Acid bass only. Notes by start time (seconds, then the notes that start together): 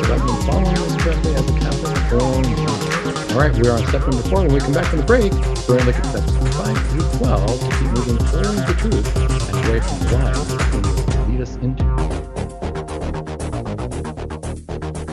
0.17 A#3
0.28 D#3
0.41 F#3
0.52 D#3
0.65 D#3
0.76 F#3
0.89 D#3
1.13 D#3
1.24 D#3
1.37 D#3
1.48 D#3
1.61 D#3
1.72 C#3
1.85 D#3
2.09 A#3
2.20 D#3
2.33 F#3
2.44 D#3
2.57 D#3
2.68 C#3
2.81 D#3
2.92 F3
3.05 D#3
3.16 D#3
3.29 D#4
3.40 C3
3.53 C3
3.64 A#2
3.77 C3
3.88 C3
4.01 G3
4.12 C3
4.25 D#3
4.36 C3
4.49 C3
4.60 D#3
4.73 C3
4.97 C3
5.08 C3
5.21 C3
5.32 C3
5.45 C3
5.56 A#2
5.69 C3
5.93 G3
6.04 C3
6.17 D#3
6.28 C3
6.41 C3
6.52 D#3
6.65 C3
6.89 C3
7.00 C3
7.13 C3
7.24 C3
7.37 C3
7.48 A#2
7.61 C3
7.85 G3
7.96 C3
8.09 D#3
8.20 C3
8.33 C3
8.44 D#3
8.57 C3
8.68 C3
8.81 C3
8.92 C3
9.05 C3
9.16 C3
9.29 C3
9.40 A#2
9.53 C3
9.64 C3
9.77 G3
9.88 C3
10.01 D#3
10.12 C3
10.25 C3
10.36 D#3
10.49 C3
10.73 C3
10.84 C3
10.97 C3
11.08 C3
11.80 C3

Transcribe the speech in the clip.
Have I been following this correctly as a Catholic or not? All right, we are on step number four. When we come back from the break, we're going to look at steps five through 12 to keep moving towards the truth and away from the lies that sin will lead us into.